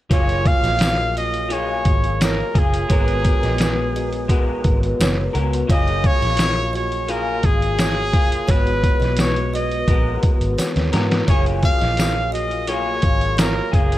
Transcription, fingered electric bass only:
0.11 F#1
0.63 A#1
1.86 G#1
2.55 F#1
2.90 G#1
3.43 A#1
4.65 G#1
5.00 F#1
5.35 C#2
5.69 F#1
6.22 A#1
7.44 G#1
8.14 F#1
8.49 G#1
9.01 B1
9.88 A#1
10.23 muted fingered electric bass stroke
10.41 G#1
10.59 muted fingered electric bass stroke
10.76 D#2
10.93 G#2
11.28 F#1
11.82 A#1
13.03 G#1
13.73 F#1

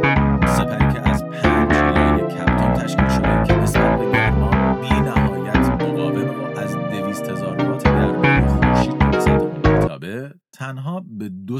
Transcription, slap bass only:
0.03 C#3
0.16 C#2
0.41 B1
0.80 C#2
1.06 C#2
1.44 D2
1.70 D2
1.95 D2
2.47 B1
2.98 C2
3.23 A1
3.49 G#1
3.75 A1
4.13 A2
4.26 C#2
4.52 C2
4.90 C#2
5.16 C#2
5.54 B1
7.85 C#2
8.23 C#3
8.36 C#2
8.62 B1
9.00 C#2
9.26 C#2
9.65 G#1

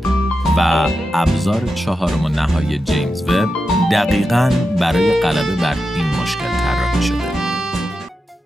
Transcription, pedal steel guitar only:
0.05 D6
0.31 C6
0.46 A#5
0.59 G5
0.71 D5
0.85 C5
0.99 C5
3.29 D6
3.55 C6
3.70 A#5
3.82 G5
3.96 D5
4.09 C5
4.22 D5

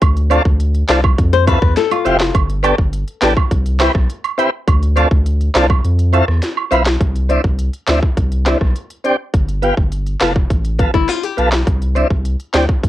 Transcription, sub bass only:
0.02 D2
0.45 D2
0.89 C2
1.18 F2
1.62 E2
2.06 F1
2.35 G1
2.78 G1
3.22 A1
3.51 C2
3.95 B1
4.68 D2
5.11 D2
5.55 C2
5.84 F2
6.28 E2
6.72 B1
7.01 C2
7.44 C2
7.88 D2
8.17 C2
8.61 B1
9.34 G1
9.77 G1
10.21 F1
10.50 A1
10.94 G1
11.38 B1
11.67 C2
12.10 C2
12.54 D2
12.84 C2

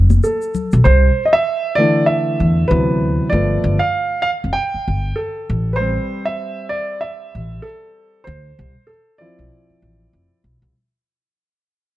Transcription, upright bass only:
Already playing: F1
0.73 B1
0.85 C2
2.40 E2
2.71 D2
3.32 G1
3.64 G1
4.44 F1
4.74 muted upright bass stroke
4.88 G1
5.50 A1
7.35 A1
8.27 D2
8.59 C2
9.39 B1
9.70 muted upright bass stroke
9.82 A1
10.13 F1
10.44 B1
10.62 C2

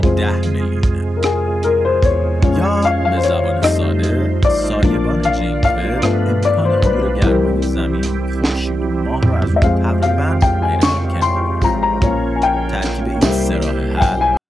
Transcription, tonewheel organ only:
0.03 C3 G#3 F4 G#4
2.40 C#4 F4 C#5
3.62 A3 D#4 F4 C5
4.83 A#3 D4 D5
6.02 G3 B4
7.22 G3 C4 E4 G4
9.60 G#3 F4
12.00 A#3 C#4 C#5
13.20 E4 G4 C5

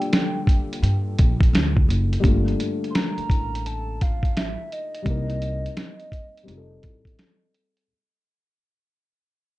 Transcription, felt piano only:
Already playing: G3 A#3 D4 F4 G4
2.20 D3 G3 A#3
2.26 A3 F4
5.02 G3 A#3 C4
5.08 D#4 A#4
6.43 G3 C4 D#4
6.49 F4 G#4
6.58 A4

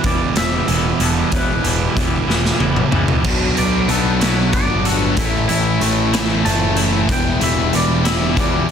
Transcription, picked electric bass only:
0.04 E1
0.37 E1
0.68 E1
0.99 E1
1.33 E1
1.64 E1
1.97 E1
2.28 E1
2.60 E1
2.92 C#2
3.25 B1
3.57 B1
3.89 B1
4.54 G1
5.17 A1
5.50 A1
5.81 A1
6.46 F#1
7.10 E1
7.42 E1
7.74 E1
8.37 E2

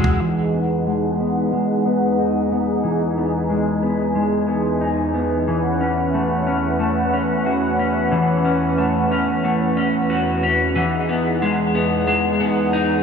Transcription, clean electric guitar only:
Already playing: E3 G#3 D#4 F#4
0.21 E3
0.54 B3
0.87 G#3
1.20 B3
1.53 G#3
1.86 B3
2.19 D#4
2.52 B3
2.84 E3
3.18 B3
3.50 G#3
3.83 B3
4.15 G#3
4.48 B3
4.81 D#4
5.14 B3
5.48 E3
5.81 C#4
6.14 A3
6.47 C#4
6.80 A3
7.14 C#4
7.46 F#4
7.79 C#4
8.12 E3
8.45 C#4
8.78 A3
9.12 C#4
9.44 A3
9.77 C#4
10.10 F#4
10.43 C#4
10.75 E3
11.09 B3
11.42 G#3
11.75 B3
12.07 G#3
12.40 B3
12.73 D#4

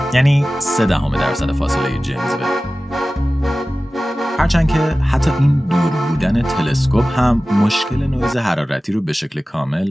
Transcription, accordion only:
Already playing: C4 F4 A4
0.40 A3 C4 F4 A4
0.63 A3 C4 F4 A4
1.14 A#3 C#4 F#4 A#4
1.67 A#3 C#4 F#4 A#4
2.14 A#3 C#4 F#4 A#4
2.40 A#3 C#4 F#4 A#4
2.90 A#3 C#4 F#4 A#4
3.41 A#3 C#4 F#4 A#4
3.92 A#3 C#4 F#4 A#4
4.15 A#3 C#4 F#4 A#4
4.67 A3 C4 F4 A4
5.16 A3 C4 F4 A4
5.69 A3 C4 F4 A4
5.90 A3 C4 F4 A4
6.41 A3 C4 F4 A4
6.95 A3 C4 F4 A4
7.45 A3 C4 F4 A4
7.67 A3 C4 F4 A4
8.20 A#3 C#4 F#4 A#4

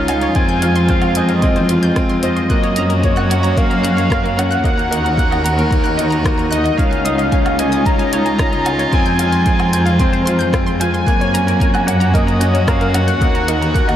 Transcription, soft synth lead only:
Already playing: F5
0.36 G#5
0.90 F5
1.17 D#5
2.23 D#5
3.04 C#5
3.58 F5
4.39 F#5
6.51 D#5
6.77 F5
7.59 G#5
7.86 A#5
8.93 G#5
10.01 C5
10.80 G#5
11.86 F#5
12.14 D#5
12.68 F5
12.94 F#5

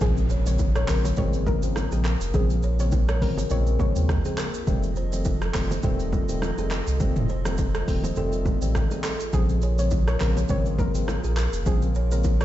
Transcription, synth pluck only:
0.02 G#4
0.47 C#5
0.76 C#5
0.89 A#4
1.18 C#5
1.47 A#4
2.35 G#4
2.80 C#5
3.09 C#5
3.22 A#4
3.51 C#5
3.80 C#5
9.34 G#4
9.79 C#5
10.08 C#5
10.21 A#4
10.50 C#5
10.79 A#4
11.67 G#4
12.12 A#4
12.41 C#5

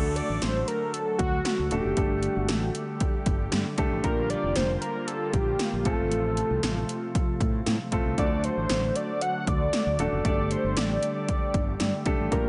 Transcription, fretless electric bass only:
Already playing: D2
0.29 A1
0.42 A1
1.20 D2
1.59 D2
1.72 D#1
1.85 F#1
1.97 G1
2.36 G1
2.49 A1
3.26 G1
3.53 G2
3.78 C2
3.91 A1
4.04 A#1
4.43 F1
4.56 F1
5.34 A#1
5.73 A#1
5.86 A1
5.99 G1
6.11 A1
6.50 C2
6.63 A1
7.41 A2
7.66 A2
7.92 A1
8.05 C2
8.18 D2
8.57 A1
8.70 A1
9.47 D2
9.86 D2
9.99 D#1
10.12 F#1
10.25 G1
10.64 G1
10.77 A1
11.54 G1
11.80 G2
12.06 C2
12.19 A1
12.32 A#1

